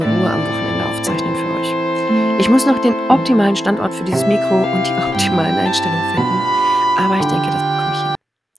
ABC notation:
X:1
M:4/4
L:1/16
Q:1/4=59
K:Am
V:1 name="Violin"
d4 c8- c3 z | e2 f2 g2 a2 b4 g4 |]
V:2 name="Pipe organ"
[CEA]16 | [CEG]8 [DFG]8 |]
V:3 name="Pipe organ" clef=bass
A,,4 E,4 A,4 E,4 | C,4 G,,4 B,,4 D,4 |]
V:4 name="Cello" clef=bass
A,,4 E,4 A,4 E,4 | C,4 G,,4 B,,4 D,4 |]